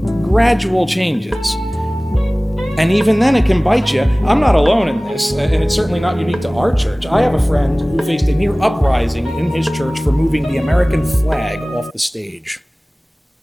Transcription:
0.00 0.26 A1 loud
0.00 0.03 A2 medium
0.00 1.48 A2 medium
0.00 0.05 G3 medium
0.00 0.07 C#4 medium
0.00 2.17 A4 medium
0.00 2.15 B4 medium
0.00 1.29 C#5 medium
0.05 1.49 G3 medium
0.05 1.50 C#4 medium
0.05 1.51 E4 medium
0.05 closed hi-hat medium
0.30 kick medium
0.49 closed hi-hat medium
0.91 closed hi-hat medium
1.14 cross-stick soft
1.31 1.70 A1 medium
1.31 cross-stick loud
1.31 closed hi-hat medium
1.35 2.16 A4 medium
1.72 2.12 D#2 medium
1.72 closed hi-hat medium
2.11 4.43 G#1 loud
2.11 5.44 C#3 medium
2.11 3.56 G#3 medium
2.11 5.44 G#3 medium
2.11 5.44 B3 medium
2.11 3.57 F#4 medium
2.11 5.44 F#4 medium
2.11 3.58 A#4 medium
2.11 kick medium
2.15 3.58 B4 medium
2.15 2.28 C#5 loud
2.15 3.59 C#5 medium
2.58 3.82 C#5 loud
3.01 cross-stick loud
3.39 kick medium
3.83 4.61 B4 medium
4.05 kick medium
4.20 5.30 G#3 medium
4.20 5.31 F#4 medium
4.20 5.32 G#4 medium
4.25 5.32 B3 medium
4.25 5.33 D#5 medium
4.47 kick medium
4.47 cross-stick soft
4.66 5.08 A#4 medium
4.66 cross-stick loud
5.08 6.70 G#4 medium
5.30 5.47 F#1 medium
5.46 6.93 F1 loud
5.46 7.12 D#3 medium
5.46 6.90 F3 medium
5.46 8.78 G#3 medium
5.46 7.12 B3 medium
5.46 6.91 D#4 medium
5.46 7.12 F4 medium
5.46 kick loud
5.50 6.92 G#4 medium
5.50 6.93 B4 medium
6.34 cross-stick loud
6.73 kick medium
7.12 7.94 E1 loud
7.12 8.79 D3 medium
7.12 7.49 E3 loud
7.12 7.50 D4 medium
7.12 11.91 F#4 medium
7.12 7.51 F#4 medium
7.12 11.91 C#5 medium
7.16 7.52 G#4 medium
7.16 7.52 C#5 loud
7.38 kick medium
7.52 8.63 E3 medium
7.52 8.64 D4 medium
7.52 8.65 F#4 medium
7.52 kick medium
7.57 8.65 G#4 medium
7.57 8.66 C#5 medium
7.81 cross-stick soft
7.99 8.78 F#4 medium
7.99 cross-stick loud
8.21 kick medium
8.40 8.63 F#1 medium
8.78 11.10 D#2 loud
8.78 10.23 D#3 medium
8.78 11.91 D#3 medium
8.78 11.91 A#3 medium
8.78 10.24 D#4 medium
8.78 10.25 F#4 medium
8.78 kick loud
8.84 8.95 F#4 medium
8.84 10.26 C#5 medium
9.25 10.43 A#4 loud
9.67 cross-stick loud
10.06 kick medium
10.44 10.49 D#5 medium
10.49 11.28 C#5 loud
10.72 kick medium
10.87 11.91 D#3 medium
10.87 11.91 D#4 medium
10.87 11.91 F#4 medium
10.92 11.91 C#5 medium
11.14 kick medium
11.14 cross-stick soft
11.32 11.91 D#5 medium
11.32 cross-stick loud

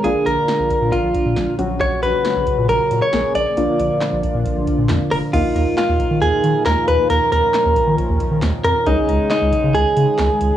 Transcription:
0.04 0.14 A#1 loud
0.04 5.30 A#2 medium
0.04 1.57 D3 medium
0.04 1.57 F3 medium
0.04 1.56 A#3 medium
0.04 1.57 D4 medium
0.04 1.56 D4 medium
0.04 1.57 F4 medium
0.04 1.56 F4 medium
0.04 0.27 G#4 loud
0.04 closed hi-hat medium
0.26 0.36 A#1 loud
0.26 0.94 A#4 loud
0.26 closed hi-hat medium
0.48 snare loud
0.48 closed hi-hat medium
0.59 0.69 A#1 medium
0.70 kick medium
0.70 closed hi-hat medium
0.82 0.91 A#2 loud
0.92 1.55 F4 medium
0.92 kick medium
0.92 closed hi-hat medium
1.04 1.13 A#1 loud
1.14 kick loud
1.14 closed hi-hat medium
1.26 1.35 A#2 loud
1.36 1.46 A#1 loud
1.36 snare loud
1.36 closed hi-hat medium
1.58 1.88 A#1 loud
1.58 3.55 C#3 medium
1.58 3.55 F#3 medium
1.58 3.10 F#3 medium
1.58 3.55 C#4 medium
1.58 3.10 C#4 medium
1.58 3.55 F#4 medium
1.58 3.10 F#4 medium
1.58 closed hi-hat medium
1.81 2.02 C#5 medium
1.81 kick loud
1.81 closed hi-hat medium
2.03 2.13 A#1 loud
2.03 2.69 B4 medium
2.03 closed hi-hat medium
2.25 snare loud
2.25 closed hi-hat medium
2.36 2.46 A#1 loud
2.47 kick loud
2.47 closed hi-hat medium
2.58 2.68 A#2 loud
2.69 2.79 A#1 loud
2.69 3.00 A#4 medium
2.69 closed hi-hat medium
2.91 3.01 A#2 loud
2.91 closed hi-hat medium
3.02 3.35 C#5 loud
3.13 3.23 A#1 loud
3.13 3.56 A#3 soft
3.13 3.57 C#4 soft
3.13 3.57 G#4 medium
3.13 snare loud
3.13 closed hi-hat medium
3.35 3.45 A#1 medium
3.35 4.86 D5 loud
3.35 closed hi-hat medium
3.57 3.67 A#1 loud
3.57 5.32 D3 medium
3.57 5.32 F3 medium
3.57 5.30 A#3 medium
3.57 5.32 D4 medium
3.57 5.30 D4 medium
3.57 5.32 F4 medium
3.57 5.30 F4 medium
3.57 closed hi-hat medium
3.79 3.89 A#1 loud
3.79 closed hi-hat medium
4.01 snare loud
4.01 clap medium
4.01 closed hi-hat medium
4.12 4.22 A#1 loud
4.23 kick loud
4.23 closed hi-hat medium
4.34 4.44 A#2 loud
4.45 kick medium
4.45 closed hi-hat medium
4.56 4.66 A#1 loud
4.67 kick loud
4.67 closed hi-hat medium
4.78 4.88 A#2 loud
4.89 4.99 F2 medium
4.89 snare loud
4.89 clap loud
4.89 closed hi-hat medium
5.11 5.21 F1 loud
5.11 5.17 A#4 medium
5.11 open hi-hat medium
5.33 5.43 D#2 loud
5.33 8.83 A#2 medium
5.33 10.56 D#3 medium
5.33 8.83 F3 medium
5.33 8.83 A#3 medium
5.33 7.08 D#4 medium
5.33 8.83 D#4 medium
5.33 5.76 F4 medium
5.33 8.83 F4 medium
5.33 kick loud
5.33 closed hi-hat medium
5.33 crash loud
5.56 5.65 D#2 loud
5.56 closed hi-hat medium
5.77 6.19 F4 medium
5.77 snare loud
5.77 clap medium
5.77 closed hi-hat medium
5.89 5.99 D#2 loud
6.00 kick loud
6.00 closed hi-hat medium
6.11 6.21 D#3 loud
6.22 6.32 D#2 loud
6.22 6.63 G#4 loud
6.22 closed hi-hat medium
6.44 6.54 D#3 loud
6.44 closed hi-hat medium
6.66 6.76 D#2 loud
6.66 6.88 A#4 loud
6.66 snare loud
6.66 clap medium
6.66 closed hi-hat medium
6.88 6.98 D#2 loud
6.88 7.10 B4 loud
6.88 closed hi-hat medium
7.10 7.20 D#2 loud
7.10 8.85 C#4 medium
7.10 7.31 A#4 loud
7.10 closed hi-hat medium
7.32 7.42 D#2 medium
7.32 7.94 A#4 loud
7.32 closed hi-hat medium
7.54 snare loud
7.54 clap medium
7.54 closed hi-hat medium
7.65 7.75 D#2 loud
7.76 kick loud
7.76 closed hi-hat medium
7.87 7.97 D#3 loud
7.98 kick medium
7.98 closed hi-hat medium
8.09 8.19 D#2 loud
8.20 kick medium
8.20 closed hi-hat medium
8.31 8.41 D#3 loud
8.42 8.52 D#2 medium
8.42 snare loud
8.42 clap loud
8.42 closed hi-hat medium
8.64 8.74 F2 medium
8.64 8.87 A#4 medium
8.64 closed hi-hat medium
8.86 8.96 C#2 loud
8.86 10.56 C#3 medium
8.86 10.56 G#3 medium
8.86 10.56 C#4 medium
8.86 9.29 D#4 medium
8.86 10.56 D#4 medium
8.86 10.56 G#4 medium
8.86 kick loud
8.86 closed hi-hat medium
9.09 9.18 C#2 loud
9.09 closed hi-hat medium
9.30 9.76 D#4 medium
9.30 snare loud
9.30 clap medium
9.30 closed hi-hat medium
9.42 9.51 C#2 loud
9.53 kick loud
9.53 closed hi-hat medium
9.64 9.74 C#3 loud
9.75 9.85 C#2 loud
9.75 10.56 G#4 loud
9.75 closed hi-hat medium
9.97 10.07 C#3 loud
9.97 closed hi-hat medium
10.19 10.29 C#2 loud
10.19 snare loud
10.19 clap loud
10.19 closed hi-hat medium
10.41 10.51 C#2 loud
10.41 closed hi-hat medium

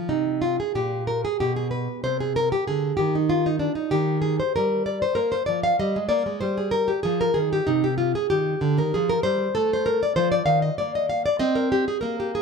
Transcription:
0.09 0.57 C3 medium
0.09 0.42 D#4 medium
0.42 0.59 F4 medium
0.60 0.75 G#4 medium
0.75 1.22 A#2 medium
0.75 1.07 G4 medium
1.07 1.24 A#4 medium
1.25 1.40 G#4 medium
1.40 1.87 B2 medium
1.40 1.56 G4 medium
1.56 1.70 G#4 medium
1.71 2.03 B4 medium
2.04 2.51 C3 medium
2.04 2.20 C5 medium
2.20 2.36 G#4 medium
2.36 2.52 A#4 medium
2.52 2.67 G4 medium
2.67 2.91 D3 medium
2.67 2.96 G#4 medium
2.97 3.67 D#3 medium
2.97 3.14 G4 medium
3.15 3.31 D#4 medium
3.30 3.46 F4 medium
3.46 3.59 D#4 medium
3.59 3.75 D4 medium
3.75 3.93 D#4 medium
3.91 4.38 D#3 medium
3.91 4.21 G4 medium
4.22 4.39 G#4 medium
4.40 4.55 C5 medium
4.56 5.02 G3 medium
4.56 4.86 A#4 medium
4.86 5.02 D5 medium
5.02 5.19 C5 medium
5.15 5.40 A#3 medium
5.15 5.33 A#4 medium
5.32 5.46 C5 medium
5.46 5.72 F3 medium
5.46 5.63 D5 medium
5.63 5.79 F5 medium
5.79 5.96 G3 medium
5.79 6.08 D#5 medium
5.96 6.12 G#3 medium
6.09 6.26 A#3 medium
6.09 6.40 D5 medium
6.26 6.43 G#3 medium
6.41 6.88 G3 medium
6.41 6.59 C5 medium
6.58 6.75 G#4 medium
6.71 6.90 A#4 medium
6.88 7.03 G4 medium
7.03 7.28 F3 medium
7.03 7.21 G#4 medium
7.21 7.38 A#4 medium
7.34 7.59 D#3 medium
7.34 7.52 G#4 medium
7.53 7.69 G4 medium
7.67 8.13 C3 medium
7.67 7.84 D#4 medium
7.84 7.97 G4 medium
7.98 8.15 F4 medium
8.15 8.30 G#4 medium
8.30 8.54 D#3 medium
8.30 8.76 G4 medium
8.61 8.77 D3 medium
8.78 8.93 D#3 medium
8.78 8.94 A#4 medium
8.94 9.17 F3 medium
8.94 9.10 G#4 medium
9.10 9.23 A#4 medium
9.23 9.47 G3 medium
9.23 9.54 C5 medium
9.55 9.99 A3 medium
9.55 9.70 A4 loud
9.73 9.87 C5 medium
9.86 10.01 A#4 medium
10.03 10.16 D5 medium
10.16 10.39 F3 medium
10.16 10.31 C5 medium
10.32 10.45 D5 medium
10.46 10.69 D#3 medium
10.46 10.62 F5 medium
10.62 10.78 D#5 medium
10.78 11.23 A#3 medium
10.78 10.93 D5 medium
10.95 11.09 D#5 medium
11.10 11.25 F5 medium
11.26 11.39 D5 medium
11.39 11.85 C4 medium
11.39 11.55 D#5 loud
11.55 11.71 A#4 medium
11.72 11.87 G4 medium
11.88 12.00 G#4 medium
12.01 12.41 A#3 medium
12.01 12.18 A#4 medium
12.20 12.35 G4 medium
12.35 12.41 G#4 medium

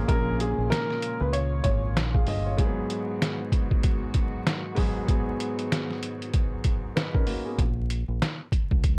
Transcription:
0.00 0.07 A#2 medium
0.00 2.55 C#3 medium
0.00 2.55 F3 medium
0.00 2.55 G#3 medium
0.00 0.08 A#3 medium
0.00 2.55 A#3 medium
0.00 0.09 C#4 medium
0.00 2.55 F4 medium
0.00 0.10 G#4 loud
0.07 0.53 A#1 loud
0.07 0.98 A#2 medium
0.07 0.98 A#3 medium
0.07 0.99 C#4 medium
0.07 0.99 G#4 medium
0.07 0.36 A#4 medium
0.07 kick loud
0.07 closed hi-hat medium
0.40 0.68 G#4 medium
0.40 closed hi-hat loud
0.58 0.70 A#1 medium
0.70 1.17 A#4 loud
0.70 snare loud
0.70 closed hi-hat loud
0.91 snare soft
1.02 closed hi-hat medium
1.21 1.60 C#2 medium
1.21 1.32 B4 medium
1.33 1.61 C#5 medium
1.33 closed hi-hat loud
1.64 1.96 G#1 medium
1.64 1.92 C#5 medium
1.64 kick medium
1.64 closed hi-hat medium
1.96 2.24 A#1 loud
1.96 snare loud
1.96 closed hi-hat medium
2.14 2.27 G#4 medium
2.14 2.26 F5 medium
2.14 kick medium
2.27 2.55 G1 loud
2.27 2.45 D#5 medium
2.27 open hi-hat medium
2.46 2.76 F4 medium
2.46 2.76 C#5 medium
2.57 3.48 G#2 medium
2.57 7.54 D#3 medium
2.57 3.48 F#3 medium
2.57 7.54 F#3 medium
2.57 7.54 G#3 medium
2.57 2.66 A#3 medium
2.57 7.54 B3 medium
2.57 7.54 F#4 medium
2.57 3.49 G#4 loud
2.57 kick loud
2.57 closed hi-hat loud
2.65 3.52 B3 medium
2.90 closed hi-hat medium
3.22 snare loud
3.22 closed hi-hat loud
3.52 kick loud
3.52 closed hi-hat medium
3.71 kick loud
3.83 kick loud
3.83 closed hi-hat loud
4.14 kick loud
4.14 closed hi-hat medium
4.47 snare loud
4.47 closed hi-hat medium
4.75 5.00 G#2 medium
4.75 5.01 F#3 medium
4.75 5.01 B3 medium
4.75 5.01 G#4 loud
4.75 kick medium
4.75 open hi-hat soft
5.07 5.97 G#2 medium
5.07 5.98 F#3 medium
5.07 5.98 B3 medium
5.07 5.99 G#4 loud
5.07 kick loud
5.07 closed hi-hat loud
5.40 closed hi-hat medium
5.59 closed hi-hat medium
5.72 snare loud
5.72 closed hi-hat loud
5.91 snare soft
6.03 closed hi-hat medium
6.22 closed hi-hat medium
6.34 kick loud
6.34 closed hi-hat loud
6.64 kick loud
6.64 closed hi-hat medium
6.96 7.14 D#4 medium
6.96 7.14 B4 medium
6.96 snare loud
6.96 closed hi-hat medium
7.15 7.27 C#4 medium
7.15 7.27 A#4 medium
7.15 kick medium
7.26 7.45 A#3 medium
7.26 7.44 F#4 medium
7.26 open hi-hat medium
7.45 7.58 B3 medium
7.45 7.58 G#4 medium
7.58 8.03 A#1 loud
7.58 kick loud
7.58 closed hi-hat medium
7.90 closed hi-hat medium
8.08 8.20 A#1 medium
8.22 snare loud
8.22 closed hi-hat loud
8.52 kick medium
8.52 closed hi-hat medium
8.71 8.98 C#2 medium
8.71 kick loud
8.84 kick loud
8.84 closed hi-hat medium

